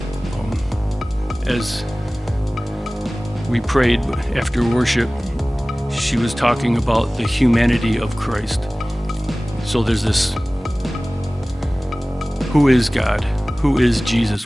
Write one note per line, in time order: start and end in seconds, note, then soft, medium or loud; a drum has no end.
0.00 0.70 F#1 medium
0.13 closed hi-hat medium
0.23 snare soft
0.33 closed hi-hat medium
0.52 kick loud
0.52 closed hi-hat medium
0.56 closed hi-hat medium
0.59 closed hi-hat medium
0.72 3.62 G#1 loud
0.72 kick loud
0.72 closed hi-hat medium
0.91 closed hi-hat medium
1.01 kick loud
1.01 high woodblock medium
1.11 closed hi-hat medium
1.30 kick loud
1.30 open hi-hat medium
1.30 high woodblock medium
1.35 closed hi-hat medium
1.40 closed hi-hat soft
1.45 closed hi-hat medium
1.50 snare loud
1.50 closed hi-hat medium
1.60 high woodblock medium
1.69 closed hi-hat medium
1.89 closed hi-hat medium
2.08 kick medium
2.08 closed hi-hat soft
2.11 closed hi-hat medium
2.15 closed hi-hat medium
2.28 kick loud
2.28 closed hi-hat medium
2.47 closed hi-hat medium
2.57 high woodblock medium
2.67 closed hi-hat medium
2.86 open hi-hat medium
2.86 high woodblock medium
2.91 closed hi-hat medium
2.96 closed hi-hat soft
3.01 closed hi-hat medium
3.06 snare loud
3.06 closed hi-hat medium
3.25 closed hi-hat medium
3.35 snare soft
3.45 closed hi-hat medium
3.64 6.93 C#2 medium
3.64 kick loud
3.64 closed hi-hat soft
3.67 closed hi-hat medium
3.70 closed hi-hat medium
3.83 kick loud
3.83 closed hi-hat medium
4.03 closed hi-hat medium
4.13 kick loud
4.13 high woodblock medium
4.22 closed hi-hat medium
4.42 kick loud
4.42 open hi-hat loud
4.42 high woodblock medium
4.47 closed hi-hat medium
4.52 closed hi-hat soft
4.57 closed hi-hat medium
4.61 snare loud
4.61 closed hi-hat medium
4.71 high woodblock medium
4.81 closed hi-hat medium
5.00 closed hi-hat medium
5.20 kick medium
5.20 closed hi-hat medium
5.23 closed hi-hat medium
5.26 closed hi-hat medium
5.39 kick loud
5.39 closed hi-hat medium
5.59 closed hi-hat medium
5.69 high woodblock medium
5.78 closed hi-hat medium
5.98 kick medium
5.98 open hi-hat loud
5.98 high woodblock medium
6.03 closed hi-hat medium
6.08 closed hi-hat soft
6.13 closed hi-hat medium
6.17 snare loud
6.17 closed hi-hat medium
6.37 closed hi-hat medium
6.47 snare soft
6.56 closed hi-hat medium
6.76 kick loud
6.76 closed hi-hat medium
6.79 closed hi-hat medium
6.82 closed hi-hat medium
6.95 10.05 G#1 loud
6.95 kick loud
6.95 closed hi-hat medium
6.95 crash medium
7.15 closed hi-hat medium
7.25 kick loud
7.25 high woodblock medium
7.34 closed hi-hat medium
7.53 kick loud
7.53 open hi-hat loud
7.53 high woodblock medium
7.59 closed hi-hat medium
7.64 closed hi-hat medium
7.68 closed hi-hat medium
7.73 snare loud
7.73 closed hi-hat medium
7.83 high woodblock medium
7.92 closed hi-hat medium
8.12 closed hi-hat medium
8.31 kick medium
8.31 closed hi-hat medium
8.35 closed hi-hat medium
8.38 closed hi-hat medium
8.51 kick loud
8.51 closed hi-hat medium
8.70 closed hi-hat medium
8.80 high woodblock medium
8.90 closed hi-hat medium
9.09 open hi-hat loud
9.09 high woodblock medium
9.14 closed hi-hat medium
9.19 closed hi-hat medium
9.24 closed hi-hat medium
9.29 snare loud
9.29 closed hi-hat medium
9.48 closed hi-hat medium
9.58 snare soft
9.68 closed hi-hat medium
9.87 kick loud
9.87 closed hi-hat medium
9.91 closed hi-hat medium
9.94 closed hi-hat medium
10.07 13.17 F#1 medium
10.07 kick loud
10.07 closed hi-hat medium
10.26 closed hi-hat medium
10.36 kick loud
10.36 high woodblock medium
10.46 closed hi-hat medium
10.65 kick loud
10.65 open hi-hat medium
10.65 high woodblock medium
10.70 closed hi-hat medium
10.75 closed hi-hat soft
10.80 closed hi-hat medium
10.85 snare loud
10.85 closed hi-hat medium
10.95 high woodblock medium
11.04 closed hi-hat medium
11.24 closed hi-hat medium
11.43 kick medium
11.43 closed hi-hat medium
11.46 closed hi-hat medium
11.50 closed hi-hat medium
11.63 kick loud
11.63 closed hi-hat medium
11.82 closed hi-hat medium
11.92 high woodblock medium
12.02 closed hi-hat medium
12.21 open hi-hat medium
12.21 high woodblock medium
12.26 closed hi-hat medium
12.31 closed hi-hat soft
12.36 closed hi-hat medium
12.41 snare loud
12.41 closed hi-hat medium
12.60 closed hi-hat medium
12.70 snare soft
12.80 closed hi-hat medium
12.99 kick loud
12.99 closed hi-hat soft
13.03 closed hi-hat medium
13.06 closed hi-hat medium
13.18 14.36 G#1 loud
13.18 kick loud
13.18 closed hi-hat medium
13.38 closed hi-hat medium
13.48 kick loud
13.48 high woodblock medium
13.58 closed hi-hat medium
13.77 kick loud
13.77 open hi-hat medium
13.77 high woodblock medium
13.82 closed hi-hat medium
13.87 closed hi-hat soft
13.92 closed hi-hat medium
13.96 snare loud
13.96 closed hi-hat medium
14.07 high woodblock medium
14.16 closed hi-hat medium